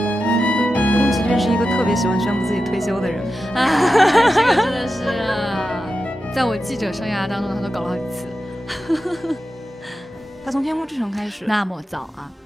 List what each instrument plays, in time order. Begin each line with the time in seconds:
Already playing: grand piano G#2 G#4, cello G#3, violin G#5
0.06 grand piano D#4
0.23 cello A#3, grand piano E4, violin A#5
0.40 cello B3, grand piano D#4, violin B5
0.58 grand piano B4
0.75 grand piano C#2, cello G#3, violin G#5
0.93 grand piano E4 B4
1.10 grand piano F#2
1.27 cello F#3, grand piano D#4 B4, violin F#5
1.47 grand piano F#2, cello A#3, violin A#5
1.66 cello B3, grand piano F#4 C#5, violin B5
1.85 grand piano B1, cello A#3, violin A#5
2.04 grand piano F#4
2.23 grand piano F#3, cello B3, violin B5
2.43 grand piano G#3
2.62 grand piano F#4
2.81 grand piano D#5
3.00 grand piano B1, violin B4
3.19 grand piano B2, violin C#5
3.37 cello G3, grand piano G3, violin D#5
3.56 grand piano E4, violin E5
3.74 grand piano B2, cello G3, violin G5
3.92 grand piano G3, violin F#5
4.10 grand piano B1, violin E5
4.27 grand piano F#2, violin D#5
4.46 grand piano F#3, cello F#3, violin C#5
4.64 grand piano C#4
4.74 violin E5
4.81 grand piano F#2, cello F#3, violin D#5
5.00 grand piano F#3
5.10 violin C#5
5.18 grand piano B1, violin B4
5.34 grand piano F#2, violin C#5
5.51 cello D#3, grand piano F#3, violin D#5
5.69 grand piano D#4, violin E5
5.87 grand piano F#2, cello D#3, violin F#5
6.05 grand piano F#3, violin E5
6.22 grand piano B1, violin D#5
6.41 grand piano B2, violin C#5
6.60 cello E3, grand piano G#3, violin B4
6.79 grand piano E4
6.88 violin D#5
6.98 grand piano B2, cello E3, violin C#5
7.18 grand piano G#3
7.30 violin B4
7.38 grand piano B1, cello D#3, violin B4
7.45 grand piano B2
7.53 grand piano F#3
7.59 grand piano D#4
7.67 grand piano B4
7.73 grand piano D#5